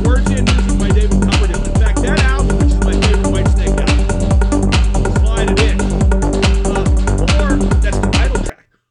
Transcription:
<<
  \new Staff \with { instrumentName = "Synth arpeggio sound" } { \clef bass \time 4/4 \key c \dorian \tempo 4 = 141 d'16 g16 g16 r16 g16 g16 d'16 g16 g16 r16 g16 g16 d'16 g16 g16 r16 | g16 g16 d'16 g16 g16 r16 g16 g16 d'16 g16 g16 r16 g16 g16 d'16 g16 | g16 r16 g16 g16 d'16 g16 g16 r16 g16 g16 d'16 g16 g16 r16 g16 g16 | g16 r16 g16 g16 d'16 g16 g16 r16 g16 g16 d'16 g16 g16 r16 g16 g16 |
d'16 g16 g16 r16 g16 g16 d'16 g16 g16 r16 g16 g16 d'16 g16 g16 r16 | }
  \new Staff \with { instrumentName = "Synth drone" } { \clef bass \time 4/4 \key c \dorian <g, g>1~ | <g, g>1~ | <g, g>1~ | <g, g>1~ |
<g, g>1 | }
  \new Staff \with { instrumentName = "Detuned saw bass" } { \clef bass \time 4/4 \key c \dorian r8 g,,16 g,,16 r8 f,,16 f,,16 r8 g,,16 g,,16 r8 d,,16 d,,16 | r8 g,,16 g,,16 r8 g,,16 g,,16 r8 g,,16 g,,16 r8 f,,16 g,,16 | r8 g,,16 g,,16 r8 f,,16 f,,16 r8 g,,16 g,,16 r8 f,,16 f,,16 | r8 g,,16 g,,16 r8 g,,16 g,,16 r8 g,,16 g,,16 r8 f,,16 g,,16 |
r8 g,,16 g,,16 r8 f,,16 f,,16 r8 g,,16 g,,16 r8 d,,16 d,,16 | }
  \new DrumStaff \with { instrumentName = "Drums" } \drummode { \time 4/4 <hh bd>16 <hh sn>16 <hh hho ss>16 hh16 <hc hh bd sn>16 <hh ss sn>16 <hh hho>16 <hh sn>16 <hh bd ss>16 <hh sn>16 <hh hho>16 <hh ss>16 <hc hh bd sn>16 hh16 <hh hho ss>16 hh16 | <hh bd>16 <hh ss>16 <hh hho>16 hh16 <hc hh bd ss sn>16 hh16 hho16 <hh ss>16 <hh bd>16 hh16 <hh hho ss>16 <hh sn>16 <hc hh bd sn>16 <hh ss sn>16 <hh hho>16 <hh sn>16 | <hh bd ss>16 <hh sn>16 <hh hho>16 <hh ss>16 <hc hh bd sn>16 <hh sn>16 <hh hho ss>16 <hh sn>16 <hh bd>16 <hh ss sn>16 <hh hho>16 hh16 <hc hh bd ss sn>16 hh16 <hh hho>16 <hh ss>16 | <hh bd ss>16 hh16 <hh hho>16 <hh ss>16 <hc hh bd sn>16 hh16 <hho ss sn>16 hh16 <hh bd>16 <hh ss>16 <hh hho>16 <hh sn>16 <hc hh bd ss sn>16 <hh sn>16 <hh hho>16 <hh ss sn>16 |
<hh bd>16 <hh sn>16 <hh hho ss>16 hh16 <hc hh bd sn>16 <hh ss sn>16 <hh hho>16 <hh sn>16 <hh bd ss>16 <hh sn>16 <hh hho>16 <hh ss>16 <hc hh bd sn>16 hh16 <hh hho ss>16 hh16 | }
>>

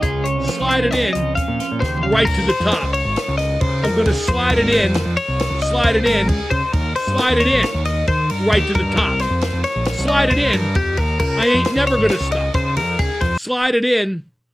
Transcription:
<<
  \new Staff \with { instrumentName = "Clean electric guitar" } { \time 5/4 \key des \lydian \tempo 4 = 134 aes'8 des''4 c''8 ees''8 ees''8 f''4 c''8 f''8 | bes'8 c''4 des''4 ees''8 c''8 bes'8 aes'8 c''8 | bes'8 c''4 des''4 ees''8 c''8 bes'8 aes'8 c''8 | bes'8 c''4 des''4 ees''8 c''8 bes'8 g'8 bes'8 |
bes'8 c''4 des''4 ees''8 c''8 bes'8 g'8 bes'8 | bes'8 c''4 des''4 ees''8 c''8 bes'8 aes'8 c''8 | }
  \new Staff \with { instrumentName = "Clean electric guitar" } { \time 5/4 \key des \lydian << { f'8 des'4 c'8 des'8 f'8 des'8 f'8 g'8 des'8 | r1 r4 | r1 r4 | r1 r4 |
r1 r4 | r1 r4 | } \\ { des4 f2. des4 | r1 r4 | r1 r4 | r1 r4 |
r1 r4 | r1 r4 | } >> }
  \new Staff \with { instrumentName = "Picked electric bass" } { \clef bass \time 5/4 \key des \lydian des,8. c,16 r16 c,8. des,16 r16 des,8 r16 bes,16 r16 bes,16 ees,8 des,8 | des,8 r16 f,16 r16 des,8 aes,,16 r16 des,8. des8 f,8 des,16 r16 f,8 | aes,,8. f,8 f,16 r16 c,8 des,8. des,8 aes,,8 des,16 r16 des16 r16 | ees,8 r16 g,16 r16 ees,8 bes,,16 r16 ees,8. ees8 g,8 ees,16 r16 g,8 |
c,8. f,8 f,16 r16 bes,,8 c,8. c,8 g,8 f,8 ees,8 | des,8 r16 f,16 r16 des,8 aes,,16 r16 des,8. des8 f,8 des,16 r16 f,8 | }
  \new DrumStaff \with { instrumentName = "Drums" } \drummode { \time 5/4 <hh bd>8 hh8 <hh sn>8 hh8 <hh sn>8 hh8 <hh bd sn>8 <hh sn>8 \tuplet 3/2 { <bd sn>8 toml8 tomfh8 } | <cymc bd>8 cymr8 <cymr sn>8 cymr8 <cymr sn>8 <cymr sn>8 <bd cymr>8 <cymr sn>8 <bd cymr sn>8 <bd cymr>8 | <bd cymr>8 <cymr sn>8 <cymr sn>8 cymr8 <cymr sn>8 cymr8 <bd cymr sn>8 <cymr sn>8 <bd cymr>8 <bd cymr>8 | <bd cymr>8 cymr8 <cymr sn>8 cymr8 <cymr sn>8 <cymr sn>8 <bd cymr>8 cymr8 <bd cymr sn>8 <bd cymr>8 |
<bd cymr>8 <cymr sn>8 <cymr sn>8 <cymr sn>8 <cymr sn>8 cymr8 <bd cymr>8 cymr8 <bd cymr>8 <bd cymr>8 | <cymc bd>8 cymr8 <cymr sn>8 <cymr sn>8 <cymr sn>8 cymr8 <bd cymr sn>8 <cymr sn>8 <bd cymr sn>8 <bd cymr sn>8 | }
>>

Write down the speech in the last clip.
Slide it in right to the top. I'm going to slide it in, slide it in, slide it in, right to the top. Slide it in. I ain't never going to stop. Slide it in,